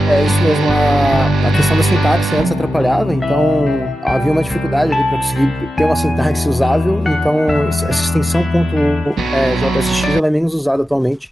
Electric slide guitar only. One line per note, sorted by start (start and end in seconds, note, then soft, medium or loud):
0.00 1.49 B5 medium
3.22 4.04 E5 medium
4.07 4.89 G5 medium
4.92 5.74 A5 medium
5.78 7.02 G#5 medium
7.06 7.45 F#5 medium
7.49 8.72 E5 medium
10.03 10.21 D5 medium